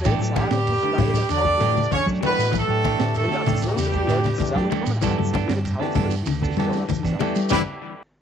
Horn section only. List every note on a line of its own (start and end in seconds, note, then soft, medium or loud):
0.38 1.26 G4 loud
1.31 1.88 D5 loud
1.93 2.07 C#5 medium
2.25 2.53 B4 loud
2.58 3.16 A4 loud
3.17 3.60 A4 medium
3.67 4.70 G4 medium
7.52 7.59 E4 loud
7.52 7.59 G4 loud
7.52 7.60 B4 loud